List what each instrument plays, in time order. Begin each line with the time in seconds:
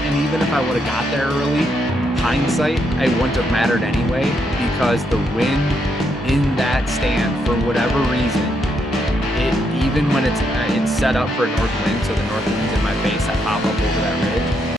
Already playing: overdriven electric guitar D3 A3 D4
0.11 picked electric bass D2, overdriven electric guitar D3 A3 D4, crash
0.26 crash
0.41 picked electric bass E1, overdriven electric guitar E2 B2, distorted electric guitar E3 G3 B3 E4, snare, crash
0.55 distorted electric guitar E2 B2 E3 G3 B3 E4, crash
0.70 picked electric bass C#2, overdriven electric guitar E2 B2 E3, crash
0.85 picked electric bass D2, distorted electric guitar D3 F#3 A3 D4, crash
1.00 picked electric bass D2, distorted electric guitar D3 F#3 A3 D4, crash
1.15 picked electric bass D2, crash
1.29 picked electric bass D2, overdriven electric guitar D3 A3 D4, crash
1.45 crash
1.58 picked electric bass B1, distorted electric guitar B2 F#3 B3 D#4, snare
1.75 distorted electric guitar B2 F#3 B3 D#4
1.88 picked electric bass B1, overdriven electric guitar B2 F#3 B3, mid tom
2.03 floor tom
2.17 picked electric bass E1, overdriven electric guitar E2 B2, distorted electric guitar E3 G3 B3, kick, crash
2.33 picked electric bass E1, kick
2.47 picked electric bass E1, overdriven electric guitar E2 B2, distorted electric guitar E3 G3, snare, crash
2.63 picked electric bass E1
2.77 picked electric bass E1, overdriven electric guitar E2 B2, distorted electric guitar E3 G3, kick, crash
2.91 picked electric bass E1, kick
3.06 picked electric bass E1, overdriven electric guitar E2 B2, distorted electric guitar E3 G3 B3, snare, crash
3.21 picked electric bass E1, kick
3.34 picked electric bass E1, overdriven electric guitar E2 B2, distorted electric guitar E3 G3 B3, kick, crash
3.50 picked electric bass E1, kick
3.63 picked electric bass E1, overdriven electric guitar E2 B2, distorted electric guitar E3 G3, snare, crash
3.78 picked electric bass E1
3.93 picked electric bass E1, overdriven electric guitar E2 B2, distorted electric guitar E3 G3, kick, crash
4.09 picked electric bass E1, kick
4.23 picked electric bass E1, overdriven electric guitar E2 B2, distorted electric guitar E3 G3 B3, snare, crash
4.38 picked electric bass E1, kick
4.52 picked electric bass G1, distorted electric guitar G2 D3 G3, kick, crash
4.67 picked electric bass G1, kick
4.81 picked electric bass G1, distorted electric guitar G2 D3, overdriven electric guitar G3, snare, crash
4.96 picked electric bass G1
5.11 picked electric bass G1, distorted electric guitar G2 D3, overdriven electric guitar G3, kick, crash
5.26 picked electric bass G1, kick
5.40 picked electric bass G1, distorted electric guitar G2 D3 G3, snare, crash
5.56 picked electric bass G1, kick
5.70 picked electric bass G1, distorted electric guitar G2 D3 G3, kick, crash
5.85 picked electric bass G1, kick
5.99 picked electric bass G1, distorted electric guitar G2 D3, overdriven electric guitar G3, snare, crash
6.14 picked electric bass G1
6.28 picked electric bass G1, distorted electric guitar G2 D3, overdriven electric guitar G3, kick, crash
6.44 picked electric bass G1, kick
6.58 picked electric bass G1, distorted electric guitar G2 D3 G3, snare, crash
6.73 picked electric bass D2, kick
6.88 picked electric bass D2, distorted electric guitar D3 F#3 A3, overdriven electric guitar D4, crash
7.03 picked electric bass D2, kick
7.16 picked electric bass D2, distorted electric guitar D3 F#3, overdriven electric guitar A3 D4, snare, crash
7.31 picked electric bass D2
7.46 picked electric bass D2, distorted electric guitar D3 F#3, overdriven electric guitar A3 D4, kick, crash
7.61 picked electric bass D2, kick
7.75 picked electric bass D2, distorted electric guitar D3 F#3 A3, overdriven electric guitar D4, snare, crash
7.90 picked electric bass D2, kick
8.03 picked electric bass D2, distorted electric guitar D3 F#3 A3, overdriven electric guitar D4, kick, crash
8.20 picked electric bass D2, kick
8.34 picked electric bass D2, distorted electric guitar D3 F#3, overdriven electric guitar A3 D4, snare, crash
8.50 picked electric bass D2
8.63 picked electric bass D2, distorted electric guitar D3 F#3, overdriven electric guitar A3 D4, kick, crash
8.78 picked electric bass D2, kick
8.92 picked electric bass D2, distorted electric guitar D3 F#3 A3, overdriven electric guitar D4, snare, crash
9.08 picked electric bass A1, kick
9.22 picked electric bass A1, distorted electric guitar A2 E3 A3, crash
9.37 picked electric bass A1, kick
9.51 picked electric bass A1, distorted electric guitar A2 E3, overdriven electric guitar A3, snare, crash
9.67 picked electric bass A1
9.81 picked electric bass A1, distorted electric guitar A2 E3, overdriven electric guitar A3, kick, crash
9.96 picked electric bass A1, kick
10.11 picked electric bass A1, distorted electric guitar A2 E3 A3, snare, crash
10.26 picked electric bass A1, kick
10.40 picked electric bass D2, distorted electric guitar D3 A3 D4, kick, crash
10.55 picked electric bass D2, kick
10.69 picked electric bass D2, distorted electric guitar D3 A3, overdriven electric guitar D4, snare, crash
10.84 picked electric bass D2
10.98 picked electric bass D2, distorted electric guitar D3 A3, overdriven electric guitar D4, kick, crash
11.13 picked electric bass F#1, kick
11.29 distorted electric guitar D3 A3 D4
11.57 picked electric bass G1, distorted electric guitar G2 D3 G3 B3, kick, crash
11.61 distorted electric guitar D4
11.72 picked electric bass G1
11.86 picked electric bass G1, snare, open hi-hat
12.02 picked electric bass G1, kick
12.16 picked electric bass G1, kick, open hi-hat
12.31 picked electric bass G1
12.46 picked electric bass G1, snare, open hi-hat
12.61 picked electric bass G1, distorted electric guitar G2 D3 G3 B3 D4
12.74 picked electric bass A1, distorted electric guitar A2 E3 A3 C4 E4, kick, open hi-hat
12.91 picked electric bass A1
13.05 picked electric bass A1, snare, open hi-hat
13.20 picked electric bass A1, kick
13.34 picked electric bass A1, kick, open hi-hat
13.48 picked electric bass A1
13.63 picked electric bass D2, snare, open hi-hat
13.77 picked electric bass E1, distorted electric guitar E2 B2 E3 G3 B3, kick, crash
13.81 distorted electric guitar E4
13.93 picked electric bass E1
14.07 picked electric bass E1
14.22 picked electric bass E1, snare, open hi-hat
14.37 picked electric bass E1, kick
14.52 picked electric bass E1, kick, open hi-hat
14.66 picked electric bass E1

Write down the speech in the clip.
And even if I would have got there early, hindsight, I wouldn't have mattered anyway, because the wind in that stand, for whatever reason, it even when it's uh, it's set up for a north wind, so the north wind's in my face, I pop up over that ridge.